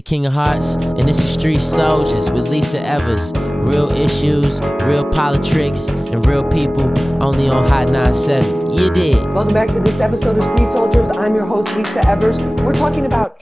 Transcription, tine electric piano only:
0, 0, Header, 1, 2, 480
1, 0, Start_track
1, 0, Key_signature, 4, "major"
1, 0, Tempo, 722892
1, 305, Time_signature, 4, 2, 24, 8
1, 8791, End_track
2, 0, Start_track
2, 0, Title_t, "Tine electric piano"
2, 0, Program_c, 0, 4
2, 297, Note_on_c, 0, 52, 78
2, 302, Note_on_c, 0, 56, 73
2, 305, Note_on_c, 0, 59, 68
2, 311, Note_on_c, 0, 63, 71
2, 315, Note_on_c, 0, 68, 86
2, 417, Control_c, 0, 64, 127
2, 1115, Note_off_c, 0, 52, 0
2, 1117, Note_off_c, 0, 56, 0
2, 1119, Note_off_c, 0, 59, 0
2, 1122, Note_off_c, 0, 63, 0
2, 1124, Note_off_c, 0, 68, 0
2, 1139, Note_on_c, 0, 52, 92
2, 1143, Note_on_c, 0, 56, 85
2, 1148, Note_on_c, 0, 59, 82
2, 1153, Note_on_c, 0, 63, 84
2, 1158, Note_on_c, 0, 68, 102
2, 2192, Note_off_c, 0, 52, 0
2, 2194, Note_off_c, 0, 56, 0
2, 2197, Note_off_c, 0, 59, 0
2, 2199, Note_off_c, 0, 63, 0
2, 2201, Note_off_c, 0, 68, 0
2, 2215, Note_on_c, 0, 54, 78
2, 2220, Note_on_c, 0, 57, 71
2, 2225, Note_on_c, 0, 61, 70
2, 2230, Note_on_c, 0, 64, 71
2, 2235, Control_c, 0, 64, 0
2, 2235, Note_on_c, 0, 68, 85
2, 2341, Control_c, 0, 64, 127
2, 3034, Note_off_c, 0, 54, 0
2, 3037, Note_off_c, 0, 57, 0
2, 3039, Note_off_c, 0, 61, 0
2, 3042, Note_off_c, 0, 64, 0
2, 3044, Note_off_c, 0, 68, 0
2, 3059, Note_on_c, 0, 54, 92
2, 3063, Note_on_c, 0, 57, 86
2, 3069, Note_on_c, 0, 61, 85
2, 3074, Note_on_c, 0, 64, 85
2, 3078, Note_on_c, 0, 68, 103
2, 4112, Note_off_c, 0, 54, 0
2, 4114, Note_off_c, 0, 57, 0
2, 4117, Note_off_c, 0, 61, 0
2, 4119, Note_off_c, 0, 64, 0
2, 4122, Note_off_c, 0, 68, 0
2, 4136, Note_on_c, 0, 52, 78
2, 4141, Note_on_c, 0, 56, 73
2, 4146, Note_on_c, 0, 59, 70
2, 4151, Note_on_c, 0, 63, 73
2, 4153, Control_c, 0, 64, 0
2, 4156, Note_on_c, 0, 68, 88
2, 4266, Control_c, 0, 64, 127
2, 4955, Note_off_c, 0, 52, 0
2, 4957, Note_off_c, 0, 56, 0
2, 4960, Note_off_c, 0, 59, 0
2, 4962, Note_off_c, 0, 63, 0
2, 4965, Note_off_c, 0, 68, 0
2, 4978, Note_on_c, 0, 52, 97
2, 4983, Note_on_c, 0, 56, 85
2, 4987, Note_on_c, 0, 59, 87
2, 4993, Note_on_c, 0, 63, 88
2, 4997, Note_on_c, 0, 68, 102
2, 6031, Note_off_c, 0, 52, 0
2, 6034, Note_off_c, 0, 56, 0
2, 6036, Note_off_c, 0, 59, 0
2, 6039, Note_off_c, 0, 63, 0
2, 6041, Note_off_c, 0, 68, 0
2, 6053, Note_on_c, 0, 54, 80
2, 6057, Note_on_c, 0, 57, 71
2, 6063, Note_on_c, 0, 61, 73
2, 6067, Note_on_c, 0, 64, 74
2, 6074, Note_on_c, 0, 68, 90
2, 6075, Control_c, 0, 64, 0
2, 6189, Control_c, 0, 64, 127
2, 6873, Note_off_c, 0, 54, 0
2, 6875, Note_off_c, 0, 57, 0
2, 6878, Note_off_c, 0, 61, 0
2, 6880, Note_off_c, 0, 64, 0
2, 6884, Note_off_c, 0, 68, 0
2, 6895, Note_on_c, 0, 54, 97
2, 6900, Note_on_c, 0, 57, 87
2, 6905, Note_on_c, 0, 61, 90
2, 6910, Note_on_c, 0, 64, 86
2, 6917, Note_on_c, 0, 68, 105
2, 7950, Note_off_c, 0, 54, 0
2, 7953, Note_off_c, 0, 57, 0
2, 7955, Note_off_c, 0, 61, 0
2, 7958, Note_off_c, 0, 64, 0
2, 7961, Note_off_c, 0, 68, 0
2, 7976, Note_on_c, 0, 52, 82
2, 7980, Note_on_c, 0, 56, 71
2, 7986, Note_on_c, 0, 59, 75
2, 7991, Note_on_c, 0, 63, 73
2, 7992, Control_c, 0, 64, 0
2, 7995, Note_on_c, 0, 68, 89
2, 8094, Control_c, 0, 64, 127
2, 8791, Note_off_c, 0, 52, 0
2, 8791, Note_off_c, 0, 56, 0
2, 8791, Note_off_c, 0, 59, 0
2, 8791, Note_off_c, 0, 63, 0
2, 8791, Note_off_c, 0, 68, 0
2, 8791, End_track
0, 0, End_of_file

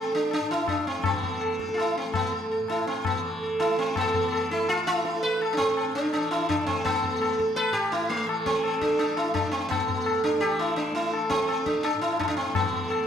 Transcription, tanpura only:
0, 0, Header, 1, 2, 480
1, 0, Start_track
1, 0, Tempo, 363636
1, 1382, Time_signature, 4, 2, 24, 8
1, 8569, Tempo, 355661
1, 17442, End_track
2, 0, Start_track
2, 0, Title_t, "Tanpura"
2, 0, Program_c, 0, 104
2, 0, Note_on_c, 0, 45, 59
2, 0, Note_on_c, 0, 52, 58
2, 0, Note_on_c, 0, 57, 58
2, 529, Note_off_c, 0, 45, 0
2, 534, Note_on_c, 0, 45, 59
2, 1283, Note_off_c, 0, 52, 0
2, 1289, Note_on_c, 0, 52, 58
2, 1992, Note_off_c, 0, 57, 0
2, 1992, Note_on_c, 0, 57, 59
2, 2712, Note_off_c, 0, 57, 0
2, 2712, Note_on_c, 0, 57, 63
2, 3425, Note_off_c, 0, 45, 0
2, 3431, Note_on_c, 0, 45, 60
2, 4156, Note_off_c, 0, 52, 0
2, 4161, Note_on_c, 0, 52, 66
2, 4871, Note_off_c, 0, 57, 0
2, 4871, Note_on_c, 0, 57, 59
2, 5234, Note_off_c, 0, 52, 0
2, 5234, Note_on_c, 0, 52, 58
2, 5957, Note_off_c, 0, 57, 0
2, 5957, Note_on_c, 0, 57, 66
2, 6643, Note_off_c, 0, 57, 0
2, 6643, Note_on_c, 0, 57, 72
2, 7363, Note_off_c, 0, 45, 0
2, 7368, Note_on_c, 0, 45, 68
2, 8073, Note_off_c, 0, 52, 0
2, 8073, Note_on_c, 0, 52, 61
2, 8763, Note_off_c, 0, 57, 0
2, 8768, Note_on_c, 0, 57, 65
2, 9503, Note_off_c, 0, 57, 0
2, 9503, Note_on_c, 0, 57, 66
2, 10206, Note_off_c, 0, 45, 0
2, 10211, Note_on_c, 0, 45, 74
2, 10925, Note_off_c, 0, 52, 0
2, 10931, Note_on_c, 0, 52, 68
2, 11663, Note_off_c, 0, 57, 0
2, 11663, Note_on_c, 0, 57, 62
2, 12369, Note_off_c, 0, 57, 0
2, 12369, Note_on_c, 0, 57, 65
2, 13077, Note_off_c, 0, 45, 0
2, 13082, Note_on_c, 0, 45, 61
2, 13809, Note_off_c, 0, 52, 0
2, 13814, Note_on_c, 0, 52, 64
2, 14538, Note_off_c, 0, 57, 0
2, 14538, Note_on_c, 0, 57, 66
2, 15221, Note_off_c, 0, 57, 0
2, 15221, Note_on_c, 0, 57, 69
2, 15924, Note_off_c, 0, 45, 0
2, 15929, Note_on_c, 0, 45, 64
2, 16647, Note_off_c, 0, 52, 0
2, 16652, Note_on_c, 0, 52, 70
2, 17348, Note_off_c, 0, 57, 0
2, 17348, Note_on_c, 0, 57, 67
2, 17442, Note_off_c, 0, 45, 0
2, 17442, Note_off_c, 0, 52, 0
2, 17442, Note_off_c, 0, 57, 0
2, 17442, End_track
0, 0, End_of_file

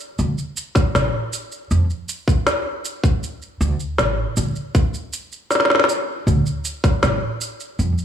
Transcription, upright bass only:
0, 0, Header, 1, 2, 480
1, 0, Start_track
1, 0, Key_signature, -1, "minor"
1, 0, Tempo, 759494
1, 1079, Time_signature, 4, 2, 24, 8
1, 5083, End_track
2, 0, Start_track
2, 0, Title_t, "Upright bass"
2, 0, Program_c, 0, 32
2, 119, Note_on_c, 0, 38, 91
2, 199, Note_off_c, 0, 38, 0
2, 601, Note_on_c, 0, 33, 93
2, 680, Note_off_c, 0, 33, 0
2, 1080, Note_on_c, 0, 41, 85
2, 1160, Note_off_c, 0, 41, 0
2, 2280, Note_on_c, 0, 38, 92
2, 2359, Note_off_c, 0, 38, 0
2, 2522, Note_on_c, 0, 33, 73
2, 2680, Note_off_c, 0, 33, 0
2, 2762, Note_on_c, 0, 38, 88
2, 2840, Note_off_c, 0, 38, 0
2, 3961, Note_on_c, 0, 38, 92
2, 4040, Note_off_c, 0, 38, 0
2, 4447, Note_on_c, 0, 33, 91
2, 4523, Note_off_c, 0, 33, 0
2, 4923, Note_on_c, 0, 41, 80
2, 5001, Note_off_c, 0, 41, 0
2, 5083, End_track
0, 0, End_of_file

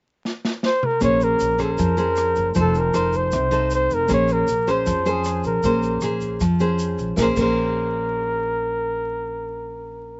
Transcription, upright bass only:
0, 0, Header, 1, 2, 480
1, 0, Start_track
1, 0, Key_signature, -5, "minor"
1, 0, Tempo, 385109
1, 1256, Time_signature, 4, 2, 24, 8
1, 12701, End_track
2, 0, Start_track
2, 0, Title_t, "Upright bass"
2, 0, Program_c, 0, 32
2, 1269, Note_on_c, 0, 34, 93
2, 1712, Note_off_c, 0, 34, 0
2, 1747, Note_on_c, 0, 34, 72
2, 2192, Note_off_c, 0, 34, 0
2, 2231, Note_on_c, 0, 41, 94
2, 2899, Note_off_c, 0, 41, 0
2, 2951, Note_on_c, 0, 30, 73
2, 3172, Note_off_c, 0, 30, 0
2, 3191, Note_on_c, 0, 29, 99
2, 3636, Note_off_c, 0, 29, 0
2, 3673, Note_on_c, 0, 29, 69
2, 4117, Note_off_c, 0, 29, 0
2, 4149, Note_on_c, 0, 36, 96
2, 4819, Note_off_c, 0, 36, 0
2, 4871, Note_on_c, 0, 29, 74
2, 5093, Note_off_c, 0, 29, 0
2, 5105, Note_on_c, 0, 34, 99
2, 5553, Note_off_c, 0, 34, 0
2, 5589, Note_on_c, 0, 34, 72
2, 6034, Note_off_c, 0, 34, 0
2, 6069, Note_on_c, 0, 41, 97
2, 6737, Note_off_c, 0, 41, 0
2, 6784, Note_on_c, 0, 34, 83
2, 7007, Note_off_c, 0, 34, 0
2, 7025, Note_on_c, 0, 34, 99
2, 7471, Note_off_c, 0, 34, 0
2, 7499, Note_on_c, 0, 34, 78
2, 7946, Note_off_c, 0, 34, 0
2, 7985, Note_on_c, 0, 41, 85
2, 8651, Note_off_c, 0, 41, 0
2, 8705, Note_on_c, 0, 34, 78
2, 8925, Note_off_c, 0, 34, 0
2, 8945, Note_on_c, 0, 34, 85
2, 9076, Note_off_c, 0, 34, 0
2, 9182, Note_on_c, 0, 34, 89
2, 12701, Note_off_c, 0, 34, 0
2, 12701, End_track
0, 0, End_of_file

